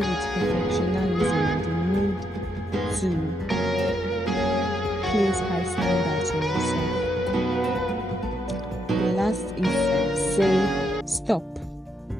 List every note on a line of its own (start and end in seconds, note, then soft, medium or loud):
0.01 0.33 F#2 soft
0.01 0.33 C#3 medium
0.01 0.34 F#3 medium
0.01 1.52 G#4 medium
0.40 0.78 G#2 medium
0.40 0.79 D#3 medium
0.40 0.79 G#3 medium
0.40 0.79 B3 medium
0.40 0.79 D#4 medium
0.40 0.79 G#4 medium
0.79 1.00 G#2 medium
0.79 1.01 D#3 soft
0.79 1.01 G#3 medium
1.01 1.18 G#2 medium
1.01 1.18 D#3 medium
1.01 1.19 G#3 medium
1.19 1.56 G#2 medium
1.19 1.57 D#3 medium
1.19 1.57 G#3 medium
1.19 1.57 B3 medium
1.19 1.57 D#4 medium
1.19 1.57 G#4 medium
1.57 1.88 G#2 medium
1.57 1.88 D#3 medium
1.57 1.89 G#3 medium
1.96 2.16 G#2 medium
1.96 2.17 D#3 medium
1.96 2.17 G#3 medium
2.17 2.32 G#2 soft
2.17 2.33 D#3 soft
2.17 2.34 G#3 soft
2.34 2.54 G#2 medium
2.34 2.55 D#3 medium
2.34 2.55 G#3 medium
2.55 2.71 G#2 soft
2.55 2.71 D#3 soft
2.55 2.72 G#3 medium
2.72 2.92 G#2 medium
2.72 2.93 D#3 medium
2.72 2.93 G#3 medium
2.72 2.93 B3 medium
2.72 2.94 D#4 medium
2.72 2.93 G#4 medium
2.93 3.09 G#2 soft
2.93 3.10 D#3 soft
2.93 3.11 G#3 soft
3.11 3.42 G#2 medium
3.11 3.42 D#3 medium
3.11 3.42 G#3 medium
3.49 3.87 F#2 medium
3.49 3.87 C#3 medium
3.49 3.88 F#3 medium
3.49 3.88 A#3 medium
3.49 3.88 C#4 medium
3.49 3.88 F#4 medium
3.49 4.27 A#4 medium
3.88 4.08 F#2 soft
3.88 4.09 C#3 soft
3.88 4.09 F#3 medium
4.09 4.25 F#2 soft
4.09 4.25 C#3 soft
4.09 4.25 F#3 medium
4.26 4.61 F#2 medium
4.26 4.62 C#3 medium
4.26 4.63 F#3 medium
4.26 4.64 A#3 medium
4.26 4.65 C#4 medium
4.26 4.65 F#4 medium
4.26 5.06 G#4 medium
4.62 4.95 F#2 medium
4.62 4.95 C#3 medium
4.62 4.96 F#3 medium
5.02 5.22 F#2 soft
5.02 5.23 C#3 medium
5.02 5.24 F#3 medium
5.02 5.82 F#4 medium
5.23 5.37 F#2 soft
5.23 5.39 C#3 soft
5.23 5.40 F#3 soft
5.39 5.60 F#2 soft
5.39 5.61 C#3 medium
5.39 5.62 F#3 medium
5.61 5.75 F#2 soft
5.61 5.76 C#3 soft
5.61 5.76 F#3 soft
5.76 5.98 F#2 medium
5.76 5.99 C#3 medium
5.76 5.99 F#3 medium
5.76 5.99 A#3 medium
5.76 6.00 C#4 medium
5.76 6.00 F#4 medium
5.82 6.41 A#4 medium
6.00 6.15 F#2 soft
6.00 6.15 C#3 soft
6.00 6.16 F#3 soft
6.16 6.48 F#2 medium
6.16 6.48 C#3 medium
6.16 6.49 F#3 medium
6.42 7.90 B4 medium
6.54 6.92 B2 medium
6.54 6.93 F#3 medium
6.54 6.94 B3 medium
6.54 6.94 D#4 medium
6.54 6.94 F#4 medium
6.93 7.13 B2 soft
6.93 7.15 F#3 medium
7.15 7.32 B2 soft
7.15 7.32 F#3 soft
7.33 7.70 B2 medium
7.33 7.72 F#3 medium
7.33 7.72 B3 medium
7.33 7.72 D#4 medium
7.33 7.72 F#4 medium
7.72 8.03 B2 medium
7.72 8.04 F#3 medium
8.09 8.30 B2 medium
8.09 8.31 F#3 medium
8.31 8.47 B2 soft
8.31 8.49 F#3 soft
8.48 8.69 B2 medium
8.48 8.71 F#3 medium
8.71 8.88 B2 medium
8.71 8.88 F#3 medium
8.89 9.07 B2 medium
8.89 9.09 F#3 medium
8.89 9.09 B3 medium
8.89 9.09 D#4 medium
8.89 9.10 F#4 medium
9.08 9.24 B2 soft
9.08 9.27 F#3 soft
9.25 9.57 B2 medium
9.25 9.58 F#3 medium
9.65 10.02 F#2 medium
9.65 10.03 C#3 medium
9.65 10.03 F#3 medium
9.65 10.03 A#3 medium
9.65 10.04 C#4 medium
9.65 10.03 F#4 medium
9.65 10.37 A#4 medium
10.03 10.23 F#2 soft
10.03 10.25 F#3 medium
10.24 10.40 F#2 soft
10.24 10.40 C#3 medium
10.24 10.41 F#3 soft
10.41 10.78 F#2 medium
10.41 10.79 C#3 medium
10.41 10.80 F#3 medium
10.41 10.80 A#3 medium
10.41 10.80 C#4 medium
10.41 10.80 F#4 medium
10.41 11.01 G#4 medium
10.79 11.01 F#2 medium
10.79 11.01 C#3 medium
10.79 11.01 F#3 medium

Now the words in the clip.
with perfectionism and the need to place high standards on yourself. The last is say stop.